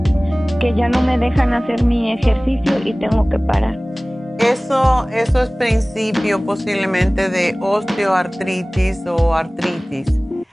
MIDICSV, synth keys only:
0, 0, Header, 1, 2, 480
1, 0, Start_track
1, 0, Tempo, 869565
1, 29, Time_signature, 4, 2, 24, 8
1, 5762, End_track
2, 0, Start_track
2, 0, Title_t, "Synth keys"
2, 0, Program_c, 0, 88
2, 0, Control_c, 0, 64, 127
2, 0, Note_on_c, 0, 53, 84
2, 0, Note_on_c, 0, 55, 82
2, 0, Note_on_c, 0, 58, 79
2, 0, Note_on_c, 0, 62, 94
2, 12, Note_off_c, 0, 53, 0
2, 12, Note_on_c, 0, 53, 71
2, 25, Note_off_c, 0, 55, 0
2, 25, Note_on_c, 0, 55, 59
2, 33, Note_off_c, 0, 58, 0
2, 33, Note_on_c, 0, 58, 64
2, 44, Note_on_c, 0, 61, 66
2, 78, Note_off_c, 0, 61, 0
2, 80, Note_on_c, 0, 74, 74
2, 740, Note_off_c, 0, 53, 0
2, 746, Note_off_c, 0, 55, 0
2, 751, Note_off_c, 0, 58, 0
2, 774, Note_off_c, 0, 74, 0
2, 1457, Note_on_c, 0, 53, 91
2, 1468, Note_on_c, 0, 55, 76
2, 1478, Note_on_c, 0, 58, 71
2, 1488, Note_off_c, 0, 62, 0
2, 1488, Note_on_c, 0, 62, 94
2, 1687, Note_off_c, 0, 53, 0
2, 1694, Note_on_c, 0, 53, 77
2, 1704, Note_on_c, 0, 56, 74
2, 1709, Note_off_c, 0, 55, 0
2, 1713, Note_on_c, 0, 60, 74
2, 1714, Note_off_c, 0, 58, 0
2, 1717, Control_c, 0, 64, 0
2, 1719, Note_off_c, 0, 62, 0
2, 1723, Note_on_c, 0, 63, 85
2, 1821, Control_c, 0, 64, 127
2, 2477, Note_off_c, 0, 53, 0
2, 2482, Note_off_c, 0, 56, 0
2, 2486, Note_off_c, 0, 60, 0
2, 2491, Note_off_c, 0, 63, 0
2, 3374, Note_on_c, 0, 53, 79
2, 3386, Note_on_c, 0, 58, 73
2, 3396, Control_c, 0, 64, 0
2, 3396, Note_on_c, 0, 59, 74
2, 3405, Note_on_c, 0, 63, 100
2, 3485, Control_c, 0, 64, 127
2, 3759, Note_off_c, 0, 53, 0
2, 3765, Note_off_c, 0, 58, 0
2, 3769, Note_off_c, 0, 59, 0
2, 3774, Note_off_c, 0, 63, 0
2, 3856, Note_on_c, 0, 53, 73
2, 3866, Note_on_c, 0, 56, 79
2, 3876, Note_on_c, 0, 58, 75
2, 3877, Control_c, 0, 64, 0
2, 3887, Note_on_c, 0, 61, 102
2, 3977, Control_c, 0, 64, 127
2, 4582, Note_off_c, 0, 53, 0
2, 4587, Note_off_c, 0, 56, 0
2, 4592, Note_off_c, 0, 58, 0
2, 4597, Note_off_c, 0, 61, 0
2, 5313, Note_on_c, 0, 61, 51
2, 5317, Note_on_c, 0, 56, 53
2, 5539, Note_off_c, 0, 61, 0
2, 5541, Note_off_c, 0, 56, 0
2, 5554, Note_on_c, 0, 63, 64
2, 5558, Note_on_c, 0, 58, 58
2, 5682, Note_off_c, 0, 63, 0
2, 5684, Note_off_c, 0, 58, 0
2, 5688, Note_on_c, 0, 65, 62
2, 5690, Note_on_c, 0, 60, 59
2, 5762, Note_off_c, 0, 60, 0
2, 5762, Note_off_c, 0, 65, 0
2, 5762, End_track
0, 0, End_of_file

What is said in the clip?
que ya no me dejan hacer mi ejercicio y tengo que parar. Eso, eso es principio posiblemente de osteoartritis o artritis.